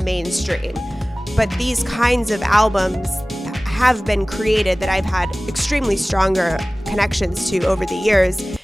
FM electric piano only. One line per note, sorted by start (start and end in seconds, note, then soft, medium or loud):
0.25 0.41 F3 loud
0.25 0.41 G#3 medium
0.25 0.41 B3 medium
0.25 0.41 C#4 medium
0.25 0.41 G#4 loud
0.75 1.24 F3 medium
0.75 1.24 G#3 medium
0.75 1.24 B3 medium
0.75 1.24 C#4 medium
0.75 1.24 F4 medium
1.26 1.42 F3 medium
1.26 1.42 G#3 medium
1.26 1.43 B3 medium
1.26 1.43 C#4 medium
1.26 1.43 G#4 medium
1.77 1.93 F3 medium
1.77 1.93 G#3 medium
1.77 1.93 B3 medium
1.77 1.93 C#4 medium
1.77 1.94 A#4 medium
2.28 2.77 F3 medium
2.28 2.77 G#3 medium
2.28 2.77 B3 medium
2.28 2.77 C#4 medium
2.28 2.77 G#4 medium
2.79 3.02 F3 medium
2.79 3.02 G#3 medium
2.79 3.02 B3 medium
2.79 3.02 C#4 medium
2.79 3.02 G#4 medium
3.29 4.05 F3 medium
3.29 4.05 G#3 medium
3.29 4.05 B3 medium
3.29 4.05 C#4 medium
3.29 4.05 G#4 medium
4.31 4.47 F#3 loud
4.31 4.48 A#3 medium
4.31 4.48 B3 medium
4.31 4.48 D#4 medium
4.31 4.48 G#4 loud
4.82 5.31 F#3 medium
4.82 5.31 A#3 medium
4.82 5.31 B3 medium
4.82 5.31 D#4 medium
4.82 5.31 F#4 medium
5.33 5.49 F#3 medium
5.33 5.49 A#3 medium
5.33 5.49 B3 medium
5.33 5.49 D#4 medium
5.33 5.49 G#4 medium
5.84 6.00 F#3 medium
5.84 6.00 A#3 medium
5.84 6.00 B3 medium
5.84 6.00 D#4 medium
5.84 6.00 A#4 loud
6.35 6.83 F#3 medium
6.35 6.83 A#3 medium
6.35 6.84 B3 medium
6.35 6.84 D#4 medium
6.35 6.84 G#4 medium
6.86 7.09 F#3 medium
6.86 7.09 A#3 medium
6.86 7.09 B3 medium
6.86 7.09 D#4 medium
6.86 7.09 G#4 loud
7.36 8.12 F#3 medium
7.36 8.12 A#3 medium
7.36 8.12 B3 medium
7.36 8.12 D#4 medium
7.36 8.12 G#4 medium
8.38 8.54 F3 loud
8.38 8.54 G#3 medium
8.38 8.54 B3 medium
8.38 8.55 C#4 medium
8.38 8.55 G#4 loud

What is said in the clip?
mainstream. But mm-hmm. these kinds of albums have been created that I've had extremely stronger connections to over the years